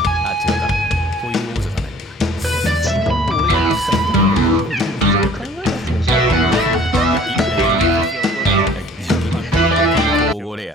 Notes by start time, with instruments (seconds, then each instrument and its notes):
0.04 fingered electric bass E1, lead electric guitar G#5, kick, ride
0.24 muted fingered electric bass stroke, ride
0.46 fingered electric bass E1, snare, ride
0.69 fingered electric bass G1, kick, ride
0.90 fingered electric bass E1, kick, ride
1.12 ride
1.34 snare, ride
1.55 fingered electric bass G1, kick, ride
1.77 kick, ride
1.99 ride
2.20 fingered electric bass E1, snare, ride
2.41 fingered electric bass E1, lead electric guitar B4, ride
2.64 fingered electric bass E2, lead electric guitar D5, snare
2.84 lead electric guitar E5, high tom
2.96 high tom
3.06 fingered electric bass D2, mid tom
3.10 lead electric guitar B5
3.28 lead electric guitar D6, floor tom
3.39 floor tom
3.49 fingered electric bass E1, overdriven electric guitar E2 E3, kick, ride
3.54 lead electric guitar B5
3.70 muted fingered electric bass stroke, muted overdriven electric guitar stroke, ride
3.92 fingered electric bass E1, overdriven electric guitar E2, snare, ride
4.14 fingered electric bass G1, overdriven electric guitar G2 G3, kick, ride
4.36 fingered electric bass E1, overdriven electric guitar E2 E3, kick, ride
4.59 ride
4.79 snare, ride
5.01 fingered electric bass G1, overdriven electric guitar G2 G3, kick, ride
5.23 muted overdriven electric guitar stroke, kick, ride
5.45 ride
5.65 fingered electric bass E1, overdriven electric guitar E2, snare, ride
5.86 fingered electric bass E1, overdriven electric guitar E2, ride
6.08 fingered electric bass B1, overdriven electric guitar B2 B3, kick, ride
6.13 lead electric guitar E5
6.29 fingered electric bass E1, overdriven electric guitar E2 E3, kick, ride
6.33 lead electric guitar F#5
6.51 fingered electric bass A1, overdriven electric guitar A2 A3, lead electric guitar E5, snare, ride
6.72 fingered electric bass E1, overdriven electric guitar E2, lead electric guitar F#5, ride
6.93 fingered electric bass E1, overdriven electric guitar E2 E3, kick, ride
6.98 lead electric guitar E5
7.15 lead electric guitar F#5, muted overdriven electric guitar stroke, muted fingered electric bass stroke, ride
7.36 fingered electric bass E1, overdriven electric guitar E2, lead electric guitar E5, snare, ride
7.58 fingered electric bass G1, overdriven electric guitar G2 G3, kick, ride
7.80 fingered electric bass E1, overdriven electric guitar E2 E3, kick, ride
8.03 ride
8.23 snare, ride
8.45 fingered electric bass G1, overdriven electric guitar G2 G3, kick, ride
8.57 snare
8.66 muted fingered electric bass stroke, muted overdriven electric guitar stroke, kick, ride
8.88 ride
9.09 fingered electric bass E1, overdriven electric guitar E2, snare, ride
9.32 fingered electric bass E1, overdriven electric guitar E2, ride
9.52 fingered electric bass E2, overdriven electric guitar E3 E4, kick, ride
9.56 lead electric guitar B4
9.71 lead electric guitar D5
9.76 ride
9.85 lead electric guitar E5
9.95 fingered electric bass D2, overdriven electric guitar D3 D4, lead electric guitar G5, snare, ride
10.13 lead electric guitar D5
10.18 ride
10.28 lead electric guitar E5, snare